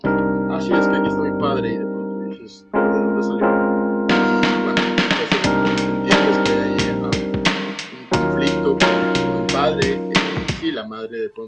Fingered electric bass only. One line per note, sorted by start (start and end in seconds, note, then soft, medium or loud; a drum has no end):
0.05 0.68 C2 loud
0.93 muted fingered electric bass stroke soft
1.06 1.37 G1 loud
1.40 1.70 A#1 medium
5.44 6.08 C2 loud
6.33 muted fingered electric bass stroke medium
6.45 6.76 G1 medium
6.79 7.09 A#1 loud
8.14 8.77 D#2 loud
9.02 muted fingered electric bass stroke soft
9.15 9.46 C2 loud
9.49 9.79 C#2 medium